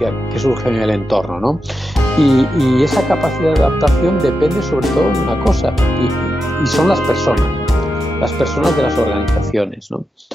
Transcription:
<<
  \new Staff \with { instrumentName = "Horn section" } { \time 6/8 \key aes \major \tempo 4. = 63 << { aes'2~ aes'8 r8 | aes'8 bes'8 c''4. aes'8 | f'4 f'8 g'4 r8 | aes'8 bes'8 c''4. aes'8 |
f'4 f'8 g'4 r8 | } \\ { <c' f'>2~ <c' f'>8 r8 | <c' ees'>4 <ees' g'>4. r8 | <aes c'>4. <bes e'>4. | <c' ees'>4 <ees' aes'>4. r8 |
<aes bes>4. <bes ees'>4. | } >> }
  \new Staff \with { instrumentName = "Grand piano" } { \time 6/8 \key aes \major <aes c' ees' f' c''>2. | <aes c' ees' c'' g''>4 r8 <aes c' ees' g' ees''>4 r8 | <aes c' f' c''>4 r8 <bes c' e' g' c''>4 r8 | <aes c' ees' f' c''>4 r8 <aes c' ees' f' ces'' c''>4 r8 |
<ees' g' aes' bes'>4 r8 <ees' ges' g' bes'>4 r8 | }
  \new Staff \with { instrumentName = "Grand piano" } { \clef bass \time 6/8 \key aes \major aes,4. r4. | aes,4. r4. | des4. c4. | r2. |
ees4. ees4. | }
  \new Staff \with { instrumentName = "Tonewheel organ" } { \time 6/8 \key aes \major r2. | <ees aes c' ges' g''>2. | <des f c' aes'>4. <e bes c' g'>4. | <g aes c' ees' f'>2. |
<ees aes bes aes'>4. <ees g bes g'>4. | }
  \new Staff \with { instrumentName = "Fingered electric bass" } { \clef bass \time 6/8 \key aes \major aes,,2~ aes,,8 g,,8 | aes,,2~ aes,,8 c,8 | des,4. c,4 e,,8 | f,,2~ f,,8 d,8 |
ees,4. ees,4 g,,8 | }
  \new DrumStaff \with { instrumentName = "Drums" } \drummode { \time 6/8 r4. r4. | <cymc bd>8 hh8 hh8 <hh sn>8 hh8 <hh bd>8 | <hh bd>8 hh8 hh8 <hh sn>8 hh8 <hh bd>8 | <hh bd>8 hh8 hh8 <hh sn>8 hh8 <hh bd>8 |
<hh bd>8 hh8 hh8 <hh sn>8 hh8 <hh bd>8 | }
>>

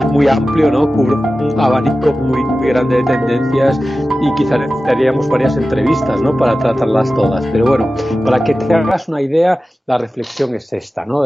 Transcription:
<<
  \new Staff \with { instrumentName = "Felt piano" } { \time 3/4 \key d \minor \tempo 4 = 101 << { r8. d'''8 r4. r16 | r8. c'''8 r8. <c''' f''' bes'''>4 | r8. b''8 r4. r16 | r8. c'''8 r4. r16 |
r8. d'''8 r4. r16 | } \\ { f''16 a'8 r16 f''16 a'16 a,16 d'''16 f''16 a'16 a,16 d'''16 | f''16 bes'8 r16 f''16 bes'16 c16 c'''16 f''16 bes'16 c16 c'''16 | g''16 g'8 r16 g''16 g'16 d16 b''16 g''16 g'16 d16 b''16 | e''16 g'16 c8 e''16 g'16 c16 c'''16 e''16 g'16 c16 c'''16 |
f''16 a'8 r16 f''16 a'16 a,16 d'''16 f''16 a'16 a,16 d'''16 | } >> }
  \new Staff \with { instrumentName = "Felt piano" } { \clef bass \time 3/4 \key d \minor d,8 a,8 d'4 r4 | d,8 c8 c'4 r4 | d,8 d8 d'4 r4 | d,2. |
d,8 a,8 d'4 r4 | }
>>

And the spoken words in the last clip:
amplio, ¿no? Cubro un abanico muy, muy grande de tendencias y quizá necesitaríamos varias entrevistas, ¿no? Para tratarlas todas. Pero bueno, para que te hagas una idea, la reflexión es esta, ¿no?